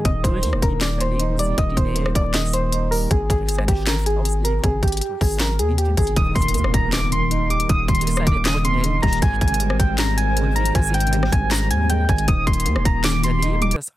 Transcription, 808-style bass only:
\new Staff \with { instrumentName = "808-style bass" } { \clef bass \time 4/4 \key ees \major \tempo 4 = 157 ees,,8 ees,,8 ees,16 ees,,16 ees,,2~ ees,,8 | ees,,8 ees,,4 ees,,2~ ees,,8 | aes,,8 aes,,8 g,,16 aes,,16 aes,,2~ aes,,8 | aes,,8 aes,,8 r8 aes,,4 ees,4 aes,,8 |
ees,,8 ees,,8 ees,16 ees,,16 ees,,2~ ees,,8 | ees,,8 ees,,4 ees,,2 ees,,8 | aes,,8 aes,,8 g,,16 aes,,16 aes,,2~ aes,,8 | aes,,4. aes,,4 ees,4 aes,,8 |
ees,,8 ees,,8 ees,16 ees,,16 ees,,2~ ees,,8 | }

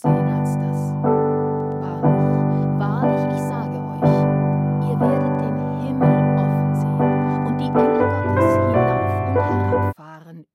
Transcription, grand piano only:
<<
  \new Staff \with { instrumentName = "Grand piano" } { \time 4/4 \key g \major \tempo 4 = 121 <b d' g' d''>4. r8 <b d' g' a'>4. r8 | <b d' g' d''>4. r8 <b d' g' d''>4. r8 | <b d' g' d''>4. r8 <b d' g' cis'' d''>4. r8 | <b d' g' d''>4. r8 <b d' g' d''>4. <b d' g' a' d''>8 |
<d' b'>8. <e' c''>8. <fis' d''>4~ <fis' d''>16 <d' b'>8. <d' b'>8 | }
  \new Staff \with { instrumentName = "Grand piano" } { \clef bass \time 4/4 \key g \major <g,, g,>1 | <g,, g,>1 | <g,, g,>1 | <g,, g,>2.~ <g,, g,>8 r8 |
r8 <b, g d'>2~ <b, g d'>8 <g b d'>8 r8 | }
>>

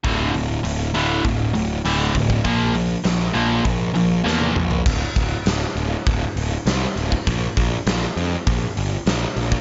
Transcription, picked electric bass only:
\new Staff \with { instrumentName = "Picked electric bass" } { \clef bass \time 4/4 \key d \minor \tempo 4 = 100 d,,8 d,,8 d,,8 d,,8 d,,8 d,,8 d,,8 d,,8 | bes,,4 bes,,8 bes,,8 bes,,8 bes,,8 e,8 bes,,8 | d,,8 d,,8 d,,8 d,,8 d,,8 d,,8 c,8 d,,8 | bes,,8 bes,,8 bes,,8 f,8 bes,,8 g,,8 bes,,8 bes,,8 | }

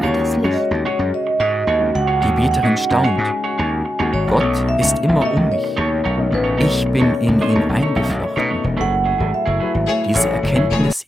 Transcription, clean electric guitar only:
\new Staff \with { instrumentName = "Clean electric guitar" } { \time 4/4 \key b \mixolydian \tempo 4 = 110 <fis' gis' cis''>8 r16 <fis' gis' cis''>16 r8 <fis' gis' cis''>16 r8. <fis' gis' cis''>16 r16 <fis' gis' cis''>16 r8 <fis' gis' cis''>16 | <fis' gis' cis''>16 r8 <fis' gis' cis''>16 r8 <fis' gis' cis''>16 <fis' gis' cis''>16 r16 <fis' gis' cis''>16 <fis' gis' cis''>16 r8 <fis' gis' cis''>16 <fis' gis' cis''>16 r16 | <dis' a' cis''>8 r16 <dis' a' cis''>16 r8 <dis' a' cis''>16 r8. <dis' a' cis''>16 r16 <dis' a' cis''>16 r8 <dis' a' cis''>16 | <dis' a' cis''>16 r8 <dis' a' cis''>16 r8 <dis' a' cis''>16 <dis' a' cis''>16 r16 <dis' a' cis''>16 <dis' a' cis''>16 r8 <dis' a' cis''>16 <dis' a' cis''>16 r16 |
<a e' gis'>16 r16 <a e' gis'>16 <a e' gis'>16 r16 <a e' gis'>16 <a e' gis'>16 r8. <a e' gis'>16 r8 <a e' gis'>16 r8 | }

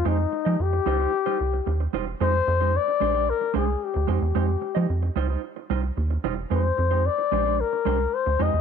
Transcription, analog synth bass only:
\new Staff \with { instrumentName = "Analog synth bass" } { \clef bass \time 4/4 \key f \minor \tempo 4 = 112 f,8 r16 f16 f,8 des,8 r8 c,8 ees,8 e,,8 | f,8 f,8. r16 bes,,8. r16 c,8 r16 d,16 f,16 e,16 | f,8 r16 f16 f,8 des,8 r8 c,8 ees,8 e,,8 | f,8 f,8. r16 bes,,8. r16 c,8 r16 d,16 f,16 e,16 | }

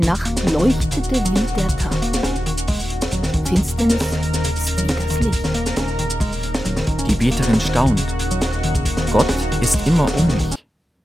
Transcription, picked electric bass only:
\new Staff \with { instrumentName = "Picked electric bass" } { \clef bass \time 4/4 \key ees \minor \tempo 4 = 136 ees16 r16 bes16 r16 ees16 ees8. des16 r8 ges16 r8 ees16 des16 | r16 ees16 bes8 des'16 r16 ees16 r16 aes16 r8. ges16 ees16 ees16 des'16 | ees16 r16 bes16 r16 ees16 ees8. des16 r8 ges16 r8 ees16 des16 | r16 ees16 bes8 des'16 r16 ees16 r16 aes16 r8. ges16 ees16 ees16 des'16 |
ees16 r16 bes16 r16 ees16 ees8. des16 r8 ges16 r8 ees16 des16 | r16 ees16 bes8 des'16 r16 ees16 r16 aes16 r8. ges16 ees16 ees16 des'16 | }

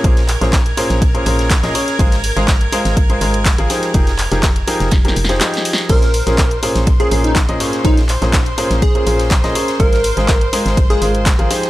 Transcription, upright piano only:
\new Staff \with { instrumentName = "Upright piano" } { \time 4/4 \key bes \dorian \tempo 4 = 123 <bes, des' aes' bes' c''>16 r8 <bes, des' aes' bes' c''>16 r8 <bes, des' aes' bes' c''>8 r16 <bes, des' aes' bes' c''>16 <bes, des' aes' bes' c''>8 r16 <bes, des' aes' bes' ees''>16 <des' aes' bes' des''>8 | <aes f' aes' bes' c''>16 r8 <aes f' aes' bes' c''>16 r8 <aes f' aes' bes' c''>8 r16 <aes f' aes' bes' c''>16 <aes f' aes' bes' c''>8 r16 <f f' aes' bes' f''>16 <f ees' g' aes' c''>8 | <f ees' g' aes' bes'>16 r8 <f ees' g' aes' bes'>16 r8 <f ees' g' aes' bes'>8 r16 <f ees' g' aes' bes'>16 r16 <f ees' g' aes' c''>16 <f ees' g' aes' ees''>4 | <bes, des' aes' bes' c''>16 r8 <bes, des' aes' bes' c''>16 r8 <bes, des' aes' bes' c''>8 r16 <bes, des' aes' bes' c''>16 <bes, des' aes' bes' c''>8 r16 <bes, des' aes' bes' ees''>16 <bes, des' aes' bes' des''>8 |
<bes, des' aes' bes' c''>16 r8 <bes, des' aes' bes' c''>16 r8 <bes, des' aes' bes' c''>8 r16 <bes, des' aes' bes' c''>16 <bes, des' aes' bes' c''>8 r16 <bes, des' aes' bes' ees''>16 <des' aes' bes' des''>8 | <aes f' aes' bes' c''>16 r8 <aes f' aes' bes' c''>16 r8 <aes f' aes' bes' c''>8 r16 <aes f' aes' bes' c''>16 <aes f' aes' bes' c''>8 r16 <f f' aes' bes' f''>16 <f ees' g' aes' c''>8 | }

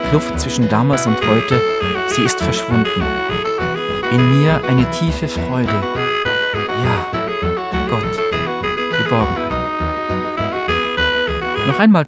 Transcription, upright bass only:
\new Staff \with { instrumentName = "Upright bass" } { \clef bass \time 4/4 \key e \major \tempo 4 = 203 b,,8 r8 d,8 r8 e,8 r8 b,8 r8 | a,8 r8 gis,8 r8 fis,8 r8 a,8 r8 | e,8 r8 fis,8 r8 cis,8 r8 a,,8 r8 | e,,8 r8 fis,,8 r8 gis,,8 r8 ais,,8 r8 |
b,,8 r8 cis,8 r8 e,8 r8 gis,8 r8 | b,8 r8 a,8 r8 gis,8 r8 fis,8 r8 | a,8 r8 e,8 r8 cis,8 r8 a,,8 r8 | e,,8 r8 fis,,8 r8 gis,,8 r8 cis,8 r8 |
b,,8 r8 dis,8 r8 fis,8 r8 gis,8 r8 | e,8 r8 d,8 r8 cis,8 r8 gis,8 r8 | }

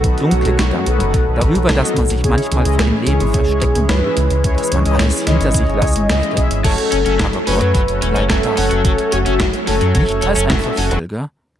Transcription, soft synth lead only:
\new Staff \with { instrumentName = "Soft synth lead" } { \time 4/4 \key cis \minor \tempo 4 = 109 a'8 fis'4 a'2~ a'8 | gis'4. gis'4. b'4~ | b'8 cis''8 r8 dis''2~ dis''8 | \key fis \minor a'4. b'4. a'4~ |
a'8 fis'8 r8 a'2~ a'8 | }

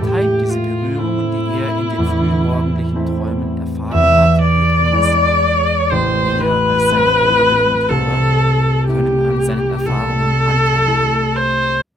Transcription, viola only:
\new Staff \with { instrumentName = "Viola" } { \time 4/4 \key a \minor \tempo 4 = 61 g'8 f'8 e'2~ e'8 r8 | e''8 d''4. c''8 b'4. | a'4 g'4 a'4. c''8 | }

